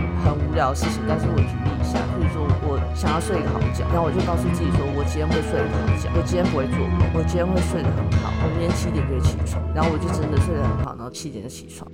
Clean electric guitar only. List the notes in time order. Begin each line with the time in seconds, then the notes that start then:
Already playing: F3
0.83 A3
1.38 B2
2.23 F3
3.08 A3
3.64 B2
4.48 F3
5.33 A3
5.88 B2
6.73 F3
7.01 E3
8.14 A2
8.97 D#3
9.83 F#3
10.39 A2